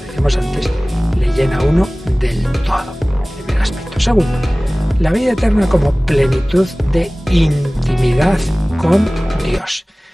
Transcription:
0.00 2.03 C#3 medium
0.00 2.03 F#3 medium
0.00 2.03 A3 medium
0.00 2.03 F#4 medium
0.09 cross-stick medium
0.09 shaker medium
0.18 0.64 F#1 medium
0.18 kick loud
0.18 shaker soft
0.32 0.66 F#4 loud
0.42 open hi-hat loud
0.42 shaker medium
0.56 cross-stick medium
0.56 shaker medium
0.65 0.88 F#1 loud
0.65 kick loud
0.65 snare loud
0.65 shaker soft
0.88 1.11 A1 loud
0.88 open hi-hat loud
0.88 shaker medium
1.03 shaker soft
1.13 1.35 F#1 loud
1.13 kick loud
1.13 shaker soft
1.27 1.92 E4 loud
1.36 1.58 F#1 loud
1.36 open hi-hat loud
1.36 shaker medium
1.50 shaker soft
1.60 1.82 A1 loud
1.60 kick loud
1.60 snare loud
1.60 shaker soft
1.84 open hi-hat loud
1.84 shaker medium
1.98 shaker medium
2.07 2.53 E1 loud
2.07 9.58 B2 medium
2.07 9.58 E3 medium
2.07 9.58 G#3 medium
2.07 9.58 E4 medium
2.07 kick loud
2.07 shaker soft
2.30 open hi-hat loud
2.30 shaker medium
2.45 2.51 C#4 medium
2.45 cross-stick medium
2.45 shaker medium
2.54 2.64 C#4 medium
2.54 kick loud
2.54 snare loud
2.54 shaker soft
2.78 cross-stick medium
2.78 open hi-hat medium
2.78 shaker loud
2.93 shaker medium
3.02 3.24 F#1 loud
3.02 kick loud
3.02 shaker soft
3.25 open hi-hat loud
3.25 shaker medium
3.40 shaker soft
3.48 3.71 G#1 loud
3.48 kick loud
3.48 snare loud
3.48 shaker soft
3.72 open hi-hat loud
3.72 shaker medium
3.87 cross-stick medium
3.87 shaker medium
3.96 4.42 E1 medium
3.96 kick loud
3.96 shaker soft
4.20 4.58 B3 medium
4.20 open hi-hat loud
4.20 shaker medium
4.34 cross-stick medium
4.34 shaker soft
4.43 4.66 E1 loud
4.43 kick loud
4.43 snare loud
4.43 shaker soft
4.67 4.89 G#1 loud
4.67 open hi-hat medium
4.67 shaker medium
4.80 shaker soft
4.90 kick loud
4.90 shaker soft
5.14 open hi-hat loud
5.14 shaker loud
5.28 shaker medium
5.38 5.60 G#1 loud
5.38 kick loud
5.38 snare loud
5.38 shaker soft
5.62 5.84 G#1 loud
5.62 open hi-hat loud
5.62 shaker loud
5.76 shaker soft
5.85 6.31 E1 loud
5.85 kick loud
5.85 shaker soft
6.08 open hi-hat loud
6.08 shaker medium
6.23 6.29 C#4 medium
6.23 cross-stick medium
6.23 shaker medium
6.32 6.42 C#4 medium
6.32 kick loud
6.32 snare loud
6.32 shaker soft
6.56 cross-stick medium
6.56 open hi-hat medium
6.56 shaker medium
6.70 shaker medium
6.80 7.02 F#1 loud
6.80 kick loud
6.80 shaker soft
7.03 open hi-hat loud
7.03 shaker medium
7.17 shaker soft
7.27 7.49 G#1 loud
7.27 kick loud
7.27 snare loud
7.27 shaker soft
7.51 open hi-hat medium
7.51 shaker medium
7.64 cross-stick medium
7.64 shaker soft
7.74 8.20 E1 loud
7.74 shaker soft
7.88 8.21 F#4 loud
7.98 open hi-hat loud
7.98 shaker loud
8.11 cross-stick medium
8.11 shaker medium
8.21 8.44 E1 loud
8.21 snare loud
8.21 shaker soft
8.45 8.67 G#1 loud
8.45 open hi-hat medium
8.45 shaker medium
8.59 shaker soft
8.69 8.81 E2 loud
8.69 shaker soft
8.83 9.04 E2 medium
8.83 9.48 E4 loud
8.83 snare soft
8.92 snare medium
8.92 open hi-hat loud
8.92 shaker loud
9.06 9.38 E1 loud
9.06 snare medium
9.06 shaker soft
9.16 snare medium
9.16 shaker soft
9.30 snare medium
9.39 9.58 E1 medium
9.39 snare loud
9.39 open hi-hat medium
9.39 shaker medium
9.54 snare medium
9.54 shaker medium

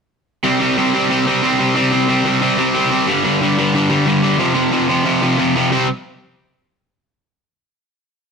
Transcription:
0.44 0.61 C3 medium
0.44 0.61 G3 loud
0.44 0.60 C4 loud
0.60 0.77 C3 medium
0.60 0.78 G3 medium
0.60 0.78 C4 medium
0.77 0.95 C3 medium
0.77 0.94 G3 medium
0.77 0.94 C4 loud
0.94 1.08 C3 medium
0.94 1.10 G3 medium
0.94 1.10 C4 medium
1.10 1.27 C3 medium
1.10 1.27 G3 medium
1.10 1.26 C4 medium
1.27 1.42 C3 medium
1.27 1.43 G3 medium
1.27 1.43 C4 medium
1.43 1.59 C3 medium
1.43 1.59 G3 medium
1.43 1.58 C4 loud
1.59 1.74 C3 medium
1.59 1.76 G3 medium
1.59 1.75 C4 medium
1.75 1.92 C3 medium
1.75 1.92 G3 loud
1.75 1.91 C4 loud
1.92 2.07 C3 medium
1.92 2.09 G3 medium
1.92 2.09 C4 medium
2.09 2.26 C3 medium
2.09 2.26 G3 medium
2.09 2.24 C4 loud
2.25 2.40 C3 medium
2.25 2.41 G3 medium
2.25 2.42 C4 medium
2.42 2.58 C3 medium
2.42 2.57 G3 loud
2.42 2.57 C4 medium
2.58 2.73 C3 medium
2.58 2.74 G3 medium
2.58 2.74 C4 medium
2.74 2.91 C3 medium
2.74 2.90 G3 medium
2.74 2.90 C4 loud
2.91 3.07 C3 medium
2.91 3.07 G3 medium
2.91 3.07 C4 medium
3.07 3.25 G2 medium
3.07 3.24 D3 loud
3.07 3.23 G3 loud
3.24 3.40 G2 medium
3.24 3.41 D3 medium
3.24 3.41 G3 medium
3.41 3.58 G2 medium
3.41 3.57 D3 medium
3.41 3.57 G3 loud
3.58 3.73 G2 medium
3.58 3.73 D3 medium
3.58 3.75 G3 medium
3.74 3.90 G2 medium
3.74 3.89 D3 loud
3.74 3.88 G3 loud
3.89 4.05 G2 medium
3.89 4.06 D3 medium
3.89 4.07 G3 medium
4.07 4.24 G2 loud
4.07 4.23 D3 medium
4.07 4.22 G3 medium
4.23 4.38 G2 medium
4.23 4.39 D3 medium
4.23 4.39 G3 medium
4.38 4.55 F2 loud
4.38 4.54 C3 loud
4.38 4.53 F3 loud
4.54 4.71 F2 medium
4.54 4.71 C3 medium
4.54 4.72 F3 medium
4.72 4.89 F2 loud
4.72 4.89 C3 medium
4.72 4.88 F3 medium
4.89 5.04 F2 medium
4.89 5.04 C3 medium
4.89 5.05 F3 medium
5.05 5.22 F2 medium
5.05 5.21 C3 loud
5.05 5.21 F3 medium
5.22 5.37 F2 medium
5.22 5.37 C3 medium
5.22 5.38 F3 loud
5.38 5.55 F2 medium
5.38 5.55 C3 medium
5.38 5.54 F3 loud
5.56 5.72 F2 medium
5.56 5.71 C3 medium
5.56 5.72 F3 medium
5.72 5.86 C3 loud
5.72 5.86 G3 medium
5.72 5.86 C4 loud

